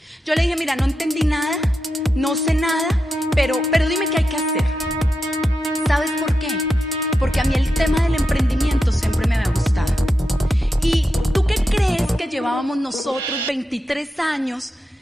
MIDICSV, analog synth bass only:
0, 0, Header, 1, 2, 480
1, 0, Start_track
1, 0, Tempo, 422535
1, 416, Time_signature, 4, 2, 24, 8
1, 15322, End_track
2, 0, Start_track
2, 0, Title_t, "Analog synth bass"
2, 0, Program_c, 0, 38
2, 8215, Note_on_c, 0, 27, 91
2, 8286, Note_off_c, 0, 27, 0
2, 8335, Note_on_c, 0, 27, 100
2, 8406, Note_off_c, 0, 27, 0
2, 8455, Note_on_c, 0, 27, 91
2, 8526, Note_off_c, 0, 27, 0
2, 8695, Note_on_c, 0, 27, 80
2, 8766, Note_off_c, 0, 27, 0
2, 8816, Note_on_c, 0, 27, 103
2, 8886, Note_off_c, 0, 27, 0
2, 8936, Note_on_c, 0, 27, 91
2, 9006, Note_off_c, 0, 27, 0
2, 9176, Note_on_c, 0, 34, 83
2, 9246, Note_off_c, 0, 34, 0
2, 9296, Note_on_c, 0, 27, 99
2, 9366, Note_off_c, 0, 27, 0
2, 9416, Note_on_c, 0, 27, 96
2, 9486, Note_off_c, 0, 27, 0
2, 9656, Note_on_c, 0, 34, 86
2, 9726, Note_off_c, 0, 34, 0
2, 9776, Note_on_c, 0, 34, 94
2, 9846, Note_off_c, 0, 34, 0
2, 9896, Note_on_c, 0, 34, 88
2, 9966, Note_off_c, 0, 34, 0
2, 10136, Note_on_c, 0, 27, 90
2, 10206, Note_off_c, 0, 27, 0
2, 10256, Note_on_c, 0, 27, 98
2, 10326, Note_off_c, 0, 27, 0
2, 10376, Note_on_c, 0, 27, 94
2, 10446, Note_off_c, 0, 27, 0
2, 10616, Note_on_c, 0, 34, 85
2, 10686, Note_off_c, 0, 34, 0
2, 10736, Note_on_c, 0, 34, 94
2, 10806, Note_off_c, 0, 34, 0
2, 10856, Note_on_c, 0, 34, 86
2, 10926, Note_off_c, 0, 34, 0
2, 11096, Note_on_c, 0, 29, 82
2, 11166, Note_off_c, 0, 29, 0
2, 11216, Note_on_c, 0, 29, 100
2, 11286, Note_off_c, 0, 29, 0
2, 11336, Note_on_c, 0, 29, 99
2, 11406, Note_off_c, 0, 29, 0
2, 11576, Note_on_c, 0, 29, 87
2, 11646, Note_off_c, 0, 29, 0
2, 11696, Note_on_c, 0, 29, 92
2, 11766, Note_off_c, 0, 29, 0
2, 11816, Note_on_c, 0, 29, 92
2, 11886, Note_off_c, 0, 29, 0
2, 12056, Note_on_c, 0, 27, 88
2, 12126, Note_off_c, 0, 27, 0
2, 12175, Note_on_c, 0, 27, 104
2, 12246, Note_off_c, 0, 27, 0
2, 12296, Note_on_c, 0, 27, 96
2, 12366, Note_off_c, 0, 27, 0
2, 12535, Note_on_c, 0, 27, 85
2, 12606, Note_off_c, 0, 27, 0
2, 12656, Note_on_c, 0, 27, 98
2, 12726, Note_off_c, 0, 27, 0
2, 12776, Note_on_c, 0, 27, 90
2, 12846, Note_off_c, 0, 27, 0
2, 13016, Note_on_c, 0, 34, 80
2, 13086, Note_off_c, 0, 34, 0
2, 13136, Note_on_c, 0, 27, 100
2, 13206, Note_off_c, 0, 27, 0
2, 13256, Note_on_c, 0, 27, 103
2, 13326, Note_off_c, 0, 27, 0
2, 13496, Note_on_c, 0, 34, 91
2, 13566, Note_off_c, 0, 34, 0
2, 13616, Note_on_c, 0, 34, 100
2, 13686, Note_off_c, 0, 34, 0
2, 13736, Note_on_c, 0, 34, 86
2, 13806, Note_off_c, 0, 34, 0
2, 15322, End_track
0, 0, End_of_file